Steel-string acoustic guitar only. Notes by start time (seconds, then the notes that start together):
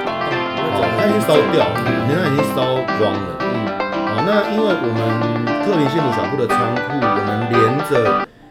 0.07 F2
0.31 F3 A3 C4 F4
0.57 C3
0.82 F3 A3 C4 F4
0.96 C4 F4
1.09 C3
1.34 E3 G3 C4 E4
1.47 C4 E4
1.61 G2
1.85 E3 G3 C4 E4
1.99 C4 E4
2.11 C3
2.37 E3 G3 C4 E4
2.51 C4 E4
2.63 G2
2.88 E3 G3 C4 E4
3.03 C4 E4
3.15 C3
3.40 E3 G3 C4 E4
3.54 C4 E4
3.67 G2
3.92 E3 G3 C4 E4
4.06 C4 E4
4.19 D3
4.43 D3 A3 D4 F4
4.57 D4 F4
4.70 A2
4.96 D3 A3 D4 F4
5.10 D4 F4
5.23 D3
5.47 D3 A3 D4 F4
5.73 A2
5.97 D3 A3 D4 F4
6.12 D4 F4
6.25 G2
6.50 D3 G3 B3 G4
6.64 B3 G4
6.76 D3
7.02 D3 G3 B3 G4
7.15 B3 G4
7.27 G2
7.53 D3 G3 B3 G4
7.66 B3 G4
7.79 D3
8.05 D3 G3 B3 G4
8.19 B3 G4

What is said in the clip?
哦，那怎么它已经烧掉了，现在已经烧光了啦，嗯，好，那因为我们克林幸福小铺的仓库，我们连着。